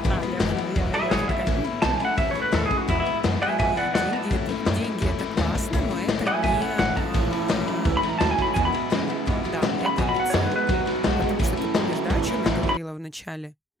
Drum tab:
RD |xxxxxxxx|xxxxxxxx|xxxxxxxx|xxxxxxxx|
SD |--o---o-|--o---o-|--o---o-|-oo-oooo|
BD |o---o--o|o---o--o|o---o---|o---o--o|

RD |xxxxxxxx|xxxxxxxx|xxxxxxxx|xxxxxxxx|
SD |--o-o-o-|--o--ooo|--o---o-|--o-oooo|
BD |o---o--o|o---o--o|o---o---|o---o--o|

RD |xxxxxxxx|
SD |--o--oo-|
BD |o---o--o|